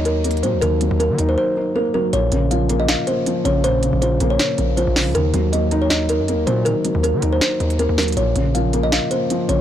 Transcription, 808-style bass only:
0.00 0.45 D#2 loud
0.43 0.55 A#2 loud
0.53 0.62 D#2 loud
0.62 0.90 D#2 loud
0.91 1.11 D#2 loud
1.10 1.18 D#3 loud
1.19 1.37 D#2 loud
2.13 2.31 A#1 loud
2.32 2.96 A#1 loud
3.45 3.91 A#1 loud
3.93 4.20 A#1 loud
4.21 4.39 A#1 loud
4.58 4.86 A#1 loud
4.87 5.08 A#1 loud
5.06 5.15 C#2 loud
5.15 5.33 D#2 loud
5.34 6.21 D#2 loud
6.19 6.35 F#2 loud
6.33 6.46 D#2 loud
6.47 6.75 A#2 loud
6.95 7.15 D#2 loud
7.14 7.22 D#3 loud
7.23 7.41 D#2 loud
7.60 7.88 D#2 loud
7.89 8.16 D#2 loud
8.17 8.35 A#1 loud
8.36 9.00 A#1 loud
9.49 9.60 A#1 loud

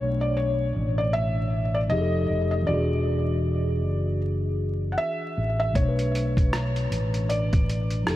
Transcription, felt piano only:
0.00 0.20 C#5 medium
0.21 0.37 D5 medium
0.37 1.00 C#5 medium
0.98 1.13 D5 medium
1.13 1.77 E5 loud
1.75 1.80 D5 medium
1.90 2.49 D#5 loud
2.51 2.68 D#5 medium
2.67 4.17 D5 medium
4.92 4.98 F#5 medium
4.98 5.58 E5 loud
5.60 5.76 E5 medium
5.75 7.34 C#5 loud
7.29 8.16 D5 medium

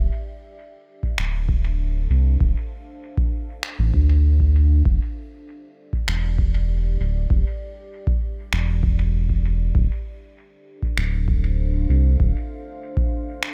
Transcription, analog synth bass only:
1.18 2.07 D1 medium
2.10 2.37 C2 medium
2.41 2.54 D1 medium
3.79 3.92 A1 medium
3.94 4.83 D2 medium
4.86 4.99 E1 medium
6.08 6.97 E1 medium
7.00 7.27 D1 medium
7.30 7.44 E1 loud
8.52 9.72 E1 medium
9.75 9.89 D1 medium
10.97 11.86 D1 medium
11.89 12.16 C2 medium
12.20 12.34 D1 loud

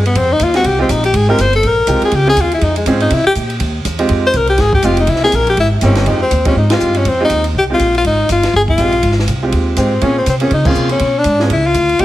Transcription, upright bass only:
0.00 0.14 G2 medium
0.15 0.39 F2 medium
0.40 0.64 D#2 medium
0.64 0.88 C2 medium
0.89 1.13 A#1 medium
1.14 1.38 G#1 medium
1.38 1.62 G1 medium
1.63 1.87 A#1 medium
1.87 2.01 C2 medium
2.01 muted upright bass stroke soft
2.12 2.36 C#2 medium
2.36 2.61 D#2 medium
2.61 2.85 F2 medium
2.86 3.10 G#2 loud
3.11 3.24 C3 medium
3.26 muted upright bass stroke soft
3.35 3.59 A#2 medium
3.60 3.84 D#2 medium
3.85 4.09 E2 medium
4.09 4.33 F2 medium
4.34 4.58 C2 medium
4.58 4.82 G#1 medium
4.83 5.07 F1 medium
5.08 5.32 C2 medium
5.32 5.56 A#1 loud
5.57 5.81 G#1 medium
5.82 6.05 G1 loud
6.06 6.30 F2 medium
6.31 6.55 D#2 medium
6.56 6.80 G#2 medium
6.81 7.05 G2 medium
7.05 7.29 F2 medium
7.30 7.54 D#2 medium
7.54 7.78 C2 medium
7.79 8.03 A#1 medium
8.05 8.28 G#1 medium
8.29 8.53 G1 medium
8.53 8.77 G1 medium
8.78 9.02 A#1 medium
9.03 9.27 G#1 medium
9.27 9.51 C2 medium
9.52 9.76 D#2 medium
9.77 10.01 G#2 medium
10.02 10.26 A#2 medium
10.26 10.50 C3 medium
10.51 10.74 C#3 medium
10.75 10.99 C3 medium
11.00 11.24 B2 medium
11.24 11.49 G#2 medium
11.49 11.73 C#2 medium
11.74 11.98 D2 medium
11.99 12.04 F2 medium

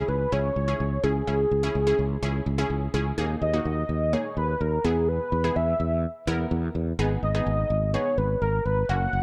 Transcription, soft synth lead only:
0.00 0.10 G#4 loud
0.09 0.34 B4 loud
0.32 1.05 C#5 loud
1.04 2.70 G#4 medium
3.42 4.15 D#5 loud
4.13 4.37 C#5 loud
4.37 4.62 B4 loud
4.61 4.86 A#4 loud
4.85 5.10 G#4 medium
5.09 5.58 B4 loud
5.56 6.04 E5 loud
7.23 7.90 D#5 loud
7.94 8.19 C#5 loud
8.18 8.41 B4 medium
8.42 8.64 A#4 loud
8.65 8.91 B4 medium
8.89 9.22 F#5 loud

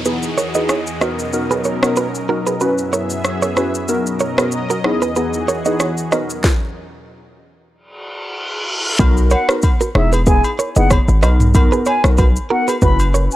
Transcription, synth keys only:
0.05 0.29 B3 medium
0.05 0.29 D#4 medium
0.05 0.30 E4 medium
0.05 0.30 G#4 medium
0.55 0.77 B3 medium
0.55 0.77 D#4 medium
0.55 0.77 E4 medium
0.55 0.77 G#4 medium
1.01 1.25 B3 medium
1.01 1.25 D#4 medium
1.01 1.25 F#4 medium
1.01 1.25 A#4 medium
1.33 1.78 B3 medium
1.33 1.79 D#4 medium
1.33 1.79 F#4 medium
1.33 1.79 A#4 loud
1.83 2.05 B3 medium
1.83 2.05 D#4 medium
1.83 2.05 F#4 medium
1.83 2.05 A#4 medium
2.29 2.53 B3 medium
2.29 2.53 D#4 medium
2.29 2.53 F#4 medium
2.29 2.53 A#4 medium
2.61 3.50 C#4 medium
2.61 3.50 E4 medium
2.61 3.50 F#4 medium
2.61 3.50 B4 medium
3.56 3.86 C#4 medium
3.56 3.86 E4 medium
3.56 3.86 F#4 medium
3.56 3.87 B4 medium
3.88 4.34 B3 medium
3.88 4.34 D#4 medium
3.88 4.34 F#4 medium
3.88 4.34 A#4 loud
4.38 4.60 B3 medium
4.38 4.60 D#4 medium
4.38 4.60 F#4 medium
4.38 4.60 A#4 medium
4.84 5.08 B3 medium
4.84 5.08 D#4 medium
4.84 5.08 E4 medium
4.84 5.08 G#4 medium
5.16 5.40 B3 medium
5.16 5.40 D#4 medium
5.16 5.40 E4 medium
5.16 5.40 G#4 medium
5.66 5.88 B3 medium
5.66 5.88 D#4 medium
5.66 5.88 E4 medium
5.66 5.88 G#4 medium
6.12 6.36 B3 medium
6.12 6.36 D#4 medium
6.12 6.36 F#4 medium
6.12 6.36 A#4 medium
8.99 9.44 B3 medium
8.99 9.45 D#4 medium
8.99 9.45 F#4 medium
8.99 9.45 A#4 loud
9.49 9.71 B3 medium
9.49 9.71 D#4 medium
9.49 9.71 F#4 medium
9.49 9.71 A#4 medium
9.95 10.19 B3 medium
9.95 10.19 D#4 medium
9.95 10.19 E4 medium
9.95 10.19 G#4 medium
10.27 10.51 B3 medium
10.27 10.51 D#4 medium
10.27 10.51 E4 medium
10.27 10.51 G#4 loud
10.76 10.98 B3 medium
10.76 10.98 D#4 medium
10.76 10.99 E4 medium
10.76 10.99 G#4 medium
11.22 11.46 B3 medium
11.22 11.47 D#4 medium
11.22 11.47 F#4 medium
11.22 11.47 A#4 medium
11.54 12.00 B3 loud
11.54 12.00 D#4 medium
11.54 12.00 F#4 medium
11.54 12.00 A#4 loud
12.04 12.26 B3 medium
12.04 12.26 D#4 medium
12.04 12.26 F#4 medium
12.04 12.26 A#4 medium
12.50 12.74 B3 medium
12.50 12.74 D#4 medium
12.50 12.74 F#4 medium
12.50 12.74 A#4 medium
12.82 13.36 C#4 medium
12.82 13.36 E4 medium
12.82 13.36 F#4 medium
12.82 13.36 B4 loud

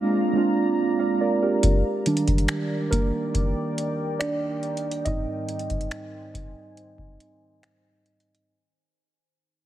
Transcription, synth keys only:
0.00 0.33 G#3 medium
0.00 0.34 A#3 medium
0.00 0.35 C4 medium
0.00 0.36 D4 medium
0.00 0.37 F4 loud
0.33 1.10 G#3 medium
0.33 1.10 A#3 medium
0.33 1.11 C4 medium
0.33 1.11 D4 medium
0.37 1.12 F4 loud
0.99 1.20 D5 medium
0.99 1.19 F5 medium
1.21 1.41 A#4 medium
1.21 1.41 D5 medium
1.42 1.83 G4 medium
1.42 1.83 A#4 medium
2.06 3.30 D#3 medium
2.06 3.31 G3 medium
2.06 3.31 D4 medium
2.91 4.17 A#3 medium
2.91 4.16 A#4 medium
4.19 5.02 D4 medium
4.19 5.08 D5 loud
5.05 8.45 G#2 soft
5.05 8.45 G3 soft
5.05 8.45 C4 medium
5.05 7.60 D#4 medium
5.05 7.59 D#5 medium

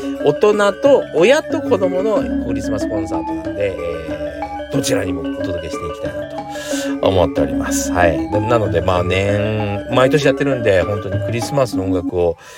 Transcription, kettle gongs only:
0.00 0.84 C#2 medium
0.00 1.46 C#4 medium
0.21 0.29 D4 soft
0.86 2.78 C#3 medium
1.51 1.59 D4 soft
2.16 4.08 C#4 medium
2.21 6.06 C#2 medium
2.81 2.89 D4 soft
4.11 4.19 D4 soft
4.76 6.68 C#4 medium
5.42 5.50 D4 soft
6.06 7.98 C#3 medium
6.72 6.80 D4 soft
7.37 9.25 C#4 medium
7.42 11.11 C#2 medium
8.02 8.10 D4 soft
9.30 9.38 D4 soft
9.91 11.68 C#4 medium
10.52 10.60 D4 soft
11.13 12.10 C#3 medium
11.72 11.80 D4 soft

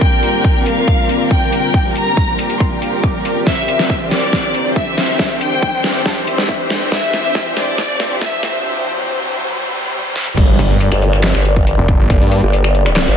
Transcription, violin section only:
0.01 0.58 G5 loud
0.66 1.23 F5 loud
1.31 1.87 G5 loud
1.95 2.52 A#5 loud
2.60 2.89 C6 medium
3.03 3.32 D6 medium
3.47 4.03 E5 loud
4.11 4.68 D5 loud
4.76 5.33 E5 loud
5.41 5.97 G5 medium
6.06 6.34 A5 medium
6.49 6.77 E5 medium
6.92 7.48 E5 loud
7.57 8.13 D5 loud
8.21 8.65 E5 loud

